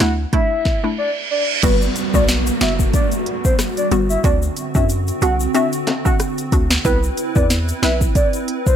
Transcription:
0.00 D2 A3 D4 E4 F#5, snare
0.33 A3 D4 E4 E5, kick, closed hi-hat, reverse cymbal
0.65 kick, snare
0.84 A3 D4 E4
0.98 D5
1.31 D5
1.63 G1 G3 B3 F#4 B4, kick, closed hi-hat, crash, downlifter, shaker
1.82 shaker
1.96 closed hi-hat, shaker
2.14 B1 G3 B3 F#4 D5, kick, shaker
2.28 snare, closed hi-hat, shaker
2.47 closed hi-hat, shaker
2.61 F#1 G3 B3 F#4 E5, snare, closed hi-hat, shaker
2.79 kick, shaker
2.93 D5, kick, closed hi-hat, shaker
3.12 closed hi-hat, shaker
3.26 closed hi-hat
3.45 C5, kick, shaker
3.59 cross-stick, snare, closed hi-hat, shaker
3.77 D5, closed hi-hat, shaker
3.91 G1 G3 B3 F#4, closed hi-hat, shaker
4.10 E5, shaker
4.24 D2 D3 C4 D4 F#4 D5, kick, closed hi-hat, shaker
4.42 shaker
4.57 closed hi-hat, shaker
4.75 F#2 C4 D4 F#4 E5, kick, shaker
4.89 closed hi-hat, shaker
5.08 closed hi-hat, shaker
5.22 C2 C4 D4 F#4 F#5, closed hi-hat, shaker
5.40 shaker
5.54 C4 D4 F#4 E5, closed hi-hat, shaker
5.73 closed hi-hat, shaker
5.87 snare, closed hi-hat, high timbale
6.05 C4 D4 F#4 F#5, kick, shaker
6.20 cross-stick, closed hi-hat, shaker
6.38 closed hi-hat, shaker
6.52 D2 C4 D4 F#4, kick, closed hi-hat, shaker
6.71 snare, shaker
6.85 C2 C4 E4 B4, kick, closed hi-hat, shaker
7.03 shaker
7.17 closed hi-hat, shaker
7.36 E2 C4 E4 B4 D5, kick, shaker
7.50 snare, closed hi-hat, shaker
7.69 closed hi-hat, shaker
7.83 B1 C4 E4 B4 E5, snare, closed hi-hat, shaker
8.01 kick, shaker
8.15 D5, kick, closed hi-hat, shaker
8.33 closed hi-hat, shaker
8.48 closed hi-hat
8.66 C5, kick, shaker

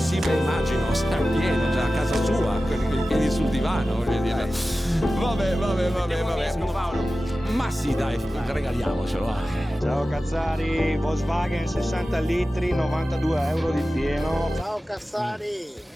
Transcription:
Already playing: E2 C3 E3 G3 A#3 C4 E4 G4 C5
0.23 E2 A#3 C4 E4 G4 A4 C5, clap
0.28 E4 G4
0.32 A#4
0.56 D#1
0.88 E1 D5
1.19 F1 F3 A3 C4 E4 A4 C5
1.83 A1
2.14 A1 F3 A3 C4 E4 B4, clap
2.23 C5
2.47 D#1
2.79 E1
3.10 F1 F3 G3 A3 C4 E4 F4 C5
3.75 A1
4.07 A1 A3 C4 E4 F4 G4
4.39 D#1
4.71 E1
5.02 F1 F3 G3 A3 C4 E4 F4 G4
5.67 A1
5.98 A1
6.14 A4 E5
6.29 D#1 C5 F5
6.46 D5 G5
6.61 E1 E5 A5
6.77 G5 C6
6.92 F1 F3 G3 A3 C4 E4 F4 A4 C5 E5
6.99 A3
7.58 A1
7.88 A1 A2 A3 C#4 E4 F4 G4 C5 E5
7.95 C#5
8.22 D#1
8.53 E1
8.85 F1 C4 D4 F4 A4 D5
9.50 A1
9.81 D2 D3 F#3 A#3 D4 F#4 A4 C5
10.14 F1
10.46 F#1
10.78 G1 G2 F3 G3 A#3 D4 F4 G4 D5
11.42 A#1
11.75 A#1 A3 D4 F4 G4 D5
11.81 A#3
12.07 A#1
12.39 B1
12.71 C2 C3 E3 C4 E4 G4 C5
13.34 E2
13.67 E2 D4 G4 C5
13.74 E4
13.99 D#1
14.17 A4 D5
14.31 E1 A#4 E5
14.48 G4 C5

